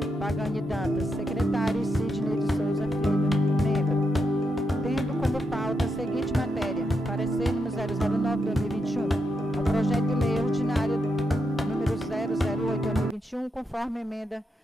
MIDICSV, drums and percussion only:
0, 0, Header, 1, 2, 480
1, 0, Start_track
1, 0, Tempo, 550964
1, 1214, Time_signature, 3, 2, 24, 8
1, 11417, End_track
2, 0, Start_track
2, 0, Title_t, "Cajon"
2, 15, Note_on_c, 9, 38, 54
2, 102, Note_off_c, 9, 38, 0
2, 256, Note_on_c, 9, 36, 47
2, 256, Note_on_c, 9, 38, 15
2, 344, Note_off_c, 9, 36, 0
2, 344, Note_off_c, 9, 38, 0
2, 395, Note_on_c, 9, 38, 38
2, 482, Note_off_c, 9, 38, 0
2, 635, Note_on_c, 9, 36, 29
2, 722, Note_off_c, 9, 36, 0
2, 735, Note_on_c, 9, 36, 31
2, 822, Note_off_c, 9, 36, 0
2, 872, Note_on_c, 9, 36, 36
2, 959, Note_off_c, 9, 36, 0
2, 978, Note_on_c, 9, 38, 39
2, 1065, Note_off_c, 9, 38, 0
2, 1107, Note_on_c, 9, 38, 44
2, 1195, Note_off_c, 9, 38, 0
2, 1217, Note_on_c, 9, 36, 60
2, 1217, Note_on_c, 9, 38, 20
2, 1304, Note_off_c, 9, 36, 0
2, 1304, Note_off_c, 9, 38, 0
2, 1458, Note_on_c, 9, 38, 62
2, 1546, Note_off_c, 9, 38, 0
2, 1591, Note_on_c, 9, 38, 19
2, 1678, Note_off_c, 9, 38, 0
2, 1697, Note_on_c, 9, 36, 53
2, 1784, Note_off_c, 9, 36, 0
2, 1824, Note_on_c, 9, 38, 47
2, 1911, Note_off_c, 9, 38, 0
2, 2172, Note_on_c, 9, 36, 54
2, 2172, Note_on_c, 9, 38, 51
2, 2259, Note_off_c, 9, 36, 0
2, 2259, Note_off_c, 9, 38, 0
2, 2301, Note_on_c, 9, 38, 18
2, 2388, Note_off_c, 9, 38, 0
2, 2542, Note_on_c, 9, 38, 44
2, 2629, Note_off_c, 9, 38, 0
2, 2648, Note_on_c, 9, 36, 57
2, 2648, Note_on_c, 9, 38, 18
2, 2736, Note_off_c, 9, 36, 0
2, 2736, Note_off_c, 9, 38, 0
2, 2889, Note_on_c, 9, 38, 58
2, 2976, Note_off_c, 9, 38, 0
2, 3023, Note_on_c, 9, 38, 18
2, 3110, Note_off_c, 9, 38, 0
2, 3129, Note_on_c, 9, 36, 57
2, 3216, Note_off_c, 9, 36, 0
2, 3268, Note_on_c, 9, 38, 49
2, 3355, Note_off_c, 9, 38, 0
2, 3619, Note_on_c, 9, 36, 60
2, 3619, Note_on_c, 9, 38, 58
2, 3706, Note_off_c, 9, 36, 0
2, 3706, Note_off_c, 9, 38, 0
2, 3745, Note_on_c, 9, 38, 17
2, 3832, Note_off_c, 9, 38, 0
2, 3985, Note_on_c, 9, 38, 43
2, 4073, Note_off_c, 9, 38, 0
2, 4089, Note_on_c, 9, 36, 61
2, 4089, Note_on_c, 9, 38, 20
2, 4176, Note_off_c, 9, 36, 0
2, 4176, Note_off_c, 9, 38, 0
2, 4335, Note_on_c, 9, 38, 59
2, 4422, Note_off_c, 9, 38, 0
2, 4464, Note_on_c, 9, 38, 19
2, 4551, Note_off_c, 9, 38, 0
2, 4573, Note_on_c, 9, 36, 57
2, 4660, Note_off_c, 9, 36, 0
2, 4703, Note_on_c, 9, 38, 47
2, 4791, Note_off_c, 9, 38, 0
2, 5050, Note_on_c, 9, 36, 59
2, 5050, Note_on_c, 9, 38, 54
2, 5137, Note_off_c, 9, 36, 0
2, 5137, Note_off_c, 9, 38, 0
2, 5180, Note_on_c, 9, 38, 18
2, 5268, Note_off_c, 9, 38, 0
2, 5422, Note_on_c, 9, 38, 46
2, 5509, Note_off_c, 9, 38, 0
2, 5530, Note_on_c, 9, 36, 64
2, 5617, Note_off_c, 9, 36, 0
2, 5661, Note_on_c, 9, 38, 19
2, 5748, Note_off_c, 9, 38, 0
2, 5767, Note_on_c, 9, 38, 59
2, 5854, Note_off_c, 9, 38, 0
2, 6016, Note_on_c, 9, 36, 59
2, 6103, Note_off_c, 9, 36, 0
2, 6148, Note_on_c, 9, 38, 43
2, 6235, Note_off_c, 9, 38, 0
2, 6259, Note_on_c, 9, 38, 18
2, 6347, Note_off_c, 9, 38, 0
2, 6393, Note_on_c, 9, 38, 17
2, 6480, Note_off_c, 9, 38, 0
2, 6499, Note_on_c, 9, 36, 55
2, 6499, Note_on_c, 9, 38, 55
2, 6586, Note_off_c, 9, 36, 0
2, 6586, Note_off_c, 9, 38, 0
2, 6871, Note_on_c, 9, 38, 40
2, 6958, Note_off_c, 9, 38, 0
2, 6980, Note_on_c, 9, 36, 54
2, 6980, Note_on_c, 9, 38, 18
2, 7068, Note_off_c, 9, 36, 0
2, 7068, Note_off_c, 9, 38, 0
2, 7347, Note_on_c, 9, 38, 19
2, 7434, Note_off_c, 9, 38, 0
2, 7458, Note_on_c, 9, 36, 55
2, 7545, Note_off_c, 9, 36, 0
2, 7585, Note_on_c, 9, 38, 43
2, 7672, Note_off_c, 9, 38, 0
2, 7934, Note_on_c, 9, 36, 57
2, 7934, Note_on_c, 9, 38, 57
2, 8022, Note_off_c, 9, 36, 0
2, 8022, Note_off_c, 9, 38, 0
2, 8308, Note_on_c, 9, 38, 43
2, 8395, Note_off_c, 9, 38, 0
2, 8420, Note_on_c, 9, 36, 59
2, 8420, Note_on_c, 9, 38, 18
2, 8507, Note_off_c, 9, 36, 0
2, 8507, Note_off_c, 9, 38, 0
2, 8658, Note_on_c, 9, 38, 58
2, 8745, Note_off_c, 9, 38, 0
2, 8788, Note_on_c, 9, 38, 20
2, 8875, Note_off_c, 9, 38, 0
2, 8896, Note_on_c, 9, 36, 58
2, 8983, Note_off_c, 9, 36, 0
2, 9028, Note_on_c, 9, 38, 50
2, 9115, Note_off_c, 9, 38, 0
2, 9372, Note_on_c, 9, 36, 56
2, 9372, Note_on_c, 9, 38, 58
2, 9459, Note_off_c, 9, 36, 0
2, 9459, Note_off_c, 9, 38, 0
2, 9504, Note_on_c, 9, 38, 18
2, 9592, Note_off_c, 9, 38, 0
2, 9744, Note_on_c, 9, 38, 47
2, 9831, Note_off_c, 9, 38, 0
2, 9850, Note_on_c, 9, 36, 65
2, 9850, Note_on_c, 9, 38, 20
2, 9937, Note_off_c, 9, 36, 0
2, 9937, Note_off_c, 9, 38, 0
2, 10094, Note_on_c, 9, 38, 66
2, 10181, Note_off_c, 9, 38, 0
2, 10223, Note_on_c, 9, 38, 19
2, 10310, Note_off_c, 9, 38, 0
2, 10336, Note_on_c, 9, 36, 59
2, 10423, Note_off_c, 9, 36, 0
2, 10465, Note_on_c, 9, 38, 49
2, 10552, Note_off_c, 9, 38, 0
2, 10809, Note_on_c, 9, 36, 56
2, 10809, Note_on_c, 9, 38, 58
2, 10896, Note_off_c, 9, 36, 0
2, 10896, Note_off_c, 9, 38, 0
2, 10941, Note_on_c, 9, 38, 17
2, 11029, Note_off_c, 9, 38, 0
2, 11180, Note_on_c, 9, 38, 45
2, 11267, Note_off_c, 9, 38, 0
2, 11288, Note_on_c, 9, 36, 60
2, 11375, Note_off_c, 9, 36, 0
2, 11417, End_track
0, 0, End_of_file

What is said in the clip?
Pagani Dantas, secretário, e Sidney de Souza Filho, membro. Tendo como pauta a seguinte matéria, parecer número 009-2021, ao projeto de lei ordinário número 008-2021, conforme emenda